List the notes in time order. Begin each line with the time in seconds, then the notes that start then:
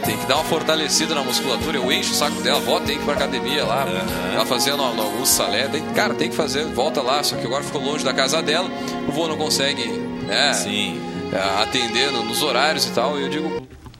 0.03 B1 F#3 B3 G#4 B4 D#5 F5 A#5
0.27 F#3
0.48 D#4 F#4 G#4
0.72 F#4
0.93 A#3 D#4 G#4 A#4
1.16 F#3
1.38 D#4
1.60 F#4
1.82 F#2 F#4 A#4 D#5
2.04 F#3
2.26 D#4
2.49 F#4
2.71 D#4 G#4
2.94 F#3
3.16 D#4 F#4 D#5
3.39 F#4
3.62 C#2 G#3 F4 G#4 C#5
3.85 F3
4.09 B3 C#4 G#4
4.32 F4
4.55 B3 F4 G#4 G#5
4.79 F3
5.02 B3 D#4
5.24 F4
5.46 G#2 A#3 F4 G#4 F5
5.70 F3
5.92 B2 F#4 A#4
6.16 F4
6.39 G#3 B3 G#4
6.63 F3
6.86 B3 F#4 D#5
7.10 F4
7.33 C#2 F3 B3 C#4 F4 G#4 C#5
7.58 F3
7.81 B3
8.05 F4
8.29 B3 F4
8.54 F3
8.77 B3
9.02 F4
9.24 G#2 A#4
9.50 F3
9.73 B3
9.97 F4
10.20 B3 G#4
10.44 F3
10.68 B3
10.91 F4
11.13 F#2 F#3 F4 G#4 A#4 C#5
12.05 C#4 F4 A#4
12.95 C#4 F4 A#4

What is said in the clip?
tem que dar uma fortalecida na musculatura. Eu encho o saco dela, a avó tem que ir pra academia lá. Aham. Ela fazia no, no Augusto Salé. Tem, cara, tem que fazer, volta lá, só que agora ficou longe da casa dela. O vô não consegue, né? Sim. é, atender no- nos horários e tal. E eu digo,